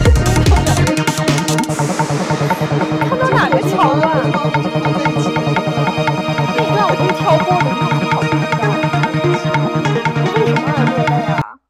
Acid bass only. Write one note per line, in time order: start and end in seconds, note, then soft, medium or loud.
0.05 0.10 D#3 medium
0.16 0.23 D3 medium
0.26 0.29 F#3 medium
0.36 0.41 D#3 medium
0.46 0.53 D3 medium
0.56 0.59 F#3 medium
0.67 0.71 D#3 medium
0.77 0.84 D3 medium
0.87 0.90 F#3 medium
0.97 1.02 D#3 medium
1.07 1.10 D#3 medium
1.18 1.22 D#3 medium
1.28 1.39 D3 loud
1.38 1.43 F#3 medium
1.48 1.60 D#3 medium
1.58 1.63 D#4 loud
1.69 1.73 D#3 medium
1.79 1.86 D3 medium
1.89 1.92 F#3 medium
1.99 2.04 D#3 medium
2.09 2.17 D3 medium
2.20 2.23 F#3 medium
2.30 2.35 D#3 medium
2.40 2.47 D3 medium
2.50 2.53 F#3 medium
2.60 2.65 D#3 medium
2.71 2.78 D3 medium
2.81 2.84 F#3 medium
2.91 2.96 D#3 medium
3.01 3.09 D3 medium
3.11 3.14 F#3 medium
3.22 3.27 D#3 medium
3.32 3.39 D3 medium
3.42 3.45 F#3 medium
3.52 3.57 D#3 medium
3.62 3.70 D3 medium
3.73 3.76 F#3 medium
3.83 3.88 D#3 medium
3.93 4.00 D3 medium
4.03 4.06 F#3 medium
4.13 4.18 D#3 medium
4.24 4.31 D3 medium
4.34 4.37 F#3 medium
4.44 4.49 D#3 medium
4.54 4.62 D3 medium
4.64 4.67 F#3 medium
4.75 4.80 D#3 medium
4.85 4.92 D3 medium
4.95 4.98 F#3 medium
5.05 5.10 D#3 medium
5.16 5.23 D3 medium
5.26 5.29 F#3 medium
5.36 5.41 D#3 medium
5.46 5.53 D3 medium
5.56 5.59 F#3 medium
5.67 5.71 D#3 medium
5.77 5.84 D3 medium
5.87 5.90 F#3 medium
5.97 6.02 D#3 medium
6.07 6.15 D3 medium
6.18 6.20 F#3 medium
6.28 6.33 D#3 medium
6.38 6.45 D3 medium
6.48 6.51 F#3 medium
6.58 6.63 D#3 medium
6.69 6.76 D3 medium
6.79 6.82 F#3 medium
6.89 6.94 D#3 medium
6.99 7.06 D3 medium
7.09 7.12 F#3 medium
7.20 7.24 D#3 medium
7.30 7.37 D3 medium
7.40 7.43 F#3 medium
7.50 7.55 D#3 medium
7.60 7.68 D3 medium
7.71 7.74 F#3 medium
7.81 7.86 D#3 medium
7.91 7.98 D3 medium
8.01 8.04 F#3 medium
8.11 8.16 D#3 medium
8.22 8.27 D#3 medium
8.32 8.43 D3 medium
8.42 8.45 D#4 medium
8.52 8.57 D#3 medium
8.62 8.74 D3 medium
8.73 8.76 D#4 medium
8.83 8.88 D#3 medium
8.93 9.05 D3 medium
9.03 9.06 D#4 medium
9.13 9.18 D#3 medium
9.24 9.35 D3 medium
9.34 9.37 D#4 medium
9.44 9.49 D#3 medium
9.54 9.66 D3 medium
9.64 9.67 D#4 medium
9.75 9.80 D#3 medium
9.85 9.97 D3 medium
9.95 9.98 D#4 medium
10.05 10.10 D#3 medium
10.16 10.27 D3 medium
10.26 10.29 D#4 medium
10.36 10.41 D#3 medium
10.46 10.58 D3 medium
10.56 10.59 D#4 medium
10.67 10.71 D#3 medium
10.77 10.88 D3 medium
10.87 10.90 D#4 medium
10.97 11.02 D#3 medium
11.07 11.19 D3 medium
11.18 11.20 D#4 medium
11.28 11.33 D#3 medium
11.38 11.42 D3 medium